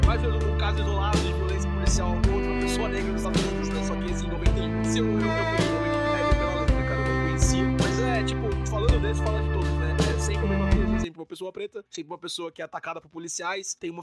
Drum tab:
RD |xxxxxx|xxxxxx|xxxxxx|xxxxxx|
SD |---o--|--ooo-|---o--|---o--|
BD |o----o|o-----|o----o|o-o---|

RD |xxxxxx|
SD |--oo--|
BD |o----o|